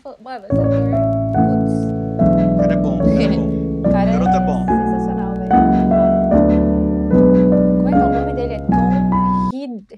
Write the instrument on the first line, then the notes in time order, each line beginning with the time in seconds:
grand piano
0.50 A1 C#5
0.58 D5
0.64 C#5
0.93 E5
1.34 E3 A3 C#4 F#5
2.19 B1 E3 G#3 D4 E5
2.59 D5
3.00 C#2 E3 A3 C#4 C#5
3.84 B1 D5
4.26 F#5
4.68 F#3 A3 F#4 G#5
5.51 C#2 F#3 A#3 E4 F#5
5.91 E5
6.31 D2 F#3 B3 D4 D5
7.11 B1 G#3 B3 D4 B4
7.52 D5
7.92 C#2 G#3 C#4 F5
8.69 B1 G#5
9.12 B5